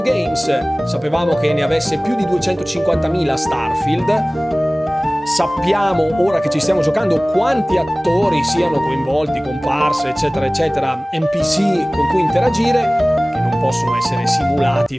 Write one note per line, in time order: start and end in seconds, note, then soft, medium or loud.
0.07 0.22 A#1 medium
0.07 0.37 D#4 soft
0.07 0.37 F4 soft
0.07 0.37 G4 soft
0.07 0.24 D#5 medium
0.07 0.28 D#5 medium
0.07 0.25 D#5 medium
0.25 0.53 D#2 medium
0.25 0.60 A#3 medium
0.25 0.41 F5 medium
0.25 0.42 F5 medium
0.25 0.44 F5 medium
0.42 0.59 D#4 soft
0.42 0.59 F4 soft
0.42 0.60 G4 medium
0.42 0.61 F5 medium
0.42 0.60 F5 medium
0.42 0.64 F5 medium
0.60 0.75 D#2 medium
0.60 0.75 D#4 soft
0.60 0.75 F4 soft
0.60 0.75 G4 medium
0.60 0.77 G5 medium
0.60 0.78 G5 medium
0.60 0.79 G5 medium
0.77 0.92 A#1 medium
0.77 1.13 A#3 medium
0.77 0.95 D#5 medium
0.77 0.96 D#5 medium
0.96 1.12 F4 soft
0.96 1.12 A#4 soft
0.96 1.13 C5 medium
1.13 1.28 F2 medium
1.13 1.42 F4 soft
1.13 1.42 A#4 soft
1.13 1.30 C5 medium
1.13 1.32 C5 medium
1.13 1.43 C5 soft
1.13 1.34 C5 medium
1.31 1.60 A#1 loud
1.31 1.66 F3 medium
1.31 1.48 D5 medium
1.31 1.50 D5 medium
1.31 1.52 D5 medium
1.49 1.66 F4 soft
1.49 1.66 A#4 soft
1.49 1.66 C5 medium
1.49 1.66 D#5 medium
1.49 1.68 D#5 medium
1.49 1.70 D#5 medium
1.67 1.81 A#1 medium
1.67 1.82 F4 soft
1.67 1.82 A#4 soft
1.67 1.82 C5 medium
1.67 1.84 F5 medium
1.67 1.86 F5 medium
1.84 1.99 G1 medium
1.84 2.19 G3 medium
1.84 2.52 G5 medium
1.84 2.53 G5 medium
2.03 2.20 G4 soft
2.03 2.20 A#4 soft
2.03 2.21 D5 medium
2.21 2.35 D2 medium
2.21 2.49 G4 soft
2.21 2.50 A#4 soft
2.21 2.50 D5 medium
2.39 2.66 G1 medium
2.39 2.73 D3 medium
2.57 2.73 G4 medium
2.57 2.74 A#4 soft
2.57 2.75 D5 medium
2.74 2.88 G1 medium
2.74 2.89 G4 soft
2.74 2.89 A#4 soft
2.74 2.91 D5 medium
2.74 2.89 D5 medium
2.74 2.95 D5 medium
2.93 3.33 D#2 medium
2.93 3.95 D#3 medium
2.93 3.10 D#5 medium
2.93 3.12 D#5 medium
3.10 3.28 F5 medium
3.10 3.30 F5 medium
3.28 3.43 D#4 soft
3.28 3.44 G4 soft
3.28 3.45 A#4 soft
3.28 3.46 G5 medium
3.28 3.48 G5 medium
3.45 3.73 D#2 medium
3.45 3.79 D#4 medium
3.45 3.79 G4 soft
3.45 3.80 A#4 medium
3.45 3.63 A#5 medium
3.45 3.66 A#5 medium
3.63 3.81 A5 medium
3.63 3.83 A5 loud
3.81 3.94 A#1 medium
3.81 3.97 G5 medium
3.81 3.99 G5 medium
3.97 4.39 D#2 loud
3.97 5.00 A#2 medium
3.97 4.16 A#5 medium
3.97 4.19 A#5 loud
4.17 4.34 G5 medium
4.17 4.33 G5 medium
4.33 4.49 D#4 soft
4.33 4.49 G4 soft
4.33 4.50 A#4 soft
4.33 4.43 F5 medium
4.33 4.54 F5 medium
4.46 4.52 F5 medium
4.51 4.78 D#2 loud
4.51 4.85 D#4 medium
4.51 4.85 G4 soft
4.51 4.85 A#4 medium
4.51 5.01 D#5 medium
4.51 4.88 D#5 medium
4.87 5.00 D#2 medium
4.87 5.05 G5 loud
5.03 5.45 D2 medium
5.03 6.06 D3 medium
5.03 5.24 A5 loud
5.03 5.22 A5 medium
5.22 5.40 A#5 medium
5.22 5.42 A#5 loud
5.39 5.55 D4 soft
5.39 5.56 F4 soft
5.39 5.56 C5 medium
5.39 5.58 C6 medium
5.39 5.59 C6 loud
5.56 5.84 D2 loud
5.56 5.91 D4 medium
5.56 5.91 F4 soft
5.56 5.92 C5 medium
5.56 5.77 A5 loud
5.56 5.74 A5 loud
5.75 5.93 G5 medium
5.75 5.95 G5 loud
5.92 6.05 A1 medium
5.92 6.09 F5 medium
5.92 6.11 F5 medium
6.10 6.51 D2 medium
6.10 7.13 A2 medium
6.10 6.27 F5 medium
6.10 6.30 F5 medium
6.28 6.57 D5 medium
6.28 6.56 D5 medium
6.45 6.61 D4 soft
6.45 6.61 F4 soft
6.45 6.61 C5 soft
6.57 6.66 D#5 medium
6.57 6.63 D#5 medium
6.62 6.90 D2 medium
6.62 6.97 D4 medium
6.62 6.97 F4 soft
6.62 6.97 C5 medium
6.62 6.96 D5 medium
6.62 6.99 D5 medium
6.99 7.12 A1 medium
6.99 7.17 D5 medium
6.99 7.19 D5 medium
7.16 7.57 D#2 medium
7.16 8.19 D#3 medium
7.16 7.33 D#5 medium
7.16 7.36 D#5 medium
7.16 7.35 D#5 medium
7.34 7.50 F5 medium
7.34 7.53 F5 medium
7.34 7.51 F5 medium
7.52 7.67 D#4 soft
7.52 7.67 G4 soft
7.52 7.68 A#4 soft
7.52 7.59 G5 medium
7.52 7.71 G5 loud
7.52 7.69 G5 medium
7.69 7.97 D#2 medium
7.69 8.03 D#4 medium
7.69 8.03 G4 soft
7.69 8.03 A#4 medium
7.69 7.87 A#5 medium
7.69 7.88 A#5 medium
7.88 7.95 A5 medium
7.88 7.95 A5 loud
7.88 7.96 A5 medium
7.96 8.04 G5 medium
7.96 8.06 G5 medium
8.04 8.18 A#1 medium
8.04 8.21 A#5 loud
8.04 8.21 A#5 medium
8.04 8.22 A#5 medium
8.22 8.63 D#2 medium
8.22 9.25 A#2 medium
8.22 8.50 A#5 loud
8.22 8.47 A#5 medium
8.22 8.50 A#5 medium
8.48 8.57 G5 medium
8.48 8.58 G5 medium
8.57 8.73 D#4 medium
8.57 8.73 G4 soft
8.57 8.73 A#4 soft
8.57 8.75 A#5 medium
8.57 8.72 A#5 medium
8.57 8.73 A#5 medium
8.74 9.02 D#2 loud
8.74 9.09 D#4 medium
8.74 9.09 G4 soft
8.74 9.09 A#4 medium
8.74 9.07 A#5 medium
8.74 9.08 A#5 medium
8.74 9.04 A#5 medium
9.10 9.24 D#2 medium
9.27 9.69 D2 medium
9.27 10.31 D3 medium
9.27 9.44 F5 medium
9.27 9.47 F5 medium
9.27 9.45 F5 medium
9.45 9.63 G5 medium
9.45 9.64 G5 medium
9.45 9.62 G5 medium
9.62 9.78 D4 soft
9.62 9.78 F4 soft
9.62 9.79 C5 medium
9.62 9.79 A5 loud
9.62 9.81 A5 medium
9.62 9.80 A5 medium
9.79 10.08 D2 loud
9.79 10.14 D4 medium
9.79 10.15 F4 soft
9.79 10.15 C5 medium
9.79 10.00 C6 medium
9.79 9.99 C6 medium
9.79 9.97 C6 loud
9.98 10.17 F5 medium
9.98 10.15 F5 medium
9.98 10.16 F5 medium
10.16 10.30 A1 medium
10.16 10.32 A5 medium
10.16 10.33 A5 medium
10.16 10.35 A5 medium
10.33 10.75 G1 loud
10.33 10.85 G3 medium
10.33 11.18 G5 medium
10.33 11.21 G5 medium
10.33 11.19 G5 medium
10.68 10.86 G4 soft
10.68 10.86 A4 soft
10.68 10.87 A#4 medium
11.22 11.38 D5 medium
11.22 11.39 D5 medium
11.22 11.42 D5 medium
11.40 11.81 D#2 medium
11.40 12.43 D#3 medium
11.40 11.56 D#5 medium
11.40 11.60 D#5 loud
11.40 11.57 D#5 medium
11.57 11.75 A#3 medium
11.57 11.74 F5 medium
11.57 11.76 F5 medium
11.74 11.92 G4 medium
11.74 11.91 G5 medium
11.74 11.92 G5 medium
11.92 12.20 D#2 medium
11.92 12.10 A#3 medium
11.92 12.11 A#5 medium
11.92 12.10 A#5 loud
11.92 12.14 A#5 loud
12.09 12.27 D#4 medium
12.09 12.28 A5 loud
12.09 12.27 A5 medium
12.09 12.31 A5 loud
12.28 12.42 A#1 medium
12.28 12.46 A#3 medium
12.28 12.46 G5 medium
12.28 12.49 G5 loud
12.28 12.46 G5 medium
12.46 12.87 D#2 loud
12.46 13.49 A#2 medium
12.46 12.64 A#5 medium
12.46 12.63 A#5 medium
12.46 12.66 A#5 loud
12.64 12.81 A#3 medium
12.64 12.82 G5 medium
12.64 12.81 G5 medium
12.64 12.84 G5 loud
12.82 12.99 G4 medium
12.82 13.01 F5 loud
12.82 13.00 F5 medium
12.82 12.99 F5 medium
12.99 13.26 D#2 loud
12.99 13.17 A#3 medium
12.99 13.17 D#5 medium
12.99 13.18 D#5 medium
12.99 13.19 D#5 medium
13.17 13.34 D#4 medium
13.17 13.35 F5 medium
13.17 13.34 F5 medium
13.17 13.36 F5 loud
13.34 13.48 A#1 medium
13.34 13.51 A#3 medium
13.34 13.54 G5 loud
13.34 13.53 G5 medium
13.34 13.51 G5 medium
13.52 13.93 A#1 medium
13.52 13.86 A#3 medium
13.52 13.68 A5 medium
13.52 13.69 A5 medium
13.52 13.72 A5 loud
13.69 13.87 F4 medium
13.69 13.86 A#5 medium
13.69 13.88 A#5 medium
13.69 13.89 A#5 loud
13.87 14.04 A#3 soft
13.87 14.04 C6 medium
13.87 14.07 C6 loud
14.05 14.32 A#1 loud
14.05 14.22 F4 medium
14.05 14.16 A5 loud
14.05 14.23 A5 loud
14.05 14.24 A5 medium
14.17 14.27 A5 medium
14.23 14.40 A#3 medium
14.23 14.42 G5 loud
14.23 14.40 G5 medium
14.28 14.41 A5 medium
14.40 14.54 F2 medium
14.40 14.57 F4 medium
14.40 14.58 F5 loud
14.40 14.57 F5 medium
14.57 14.86 A#1 loud
14.57 14.86 F3 medium
14.57 14.74 F5 medium
14.57 14.77 F5 medium
14.57 14.75 F5 loud
14.75 14.86 F4 medium
14.75 14.86 D5 medium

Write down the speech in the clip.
Games. Sapevamo che ne avesse più di 250.000 Starfield. Sappiamo ora che ci stiamo giocando quanti attori siano coinvolti, comparse, eccetera, eccetera, NPC con cui interagire che non possono essere simulati,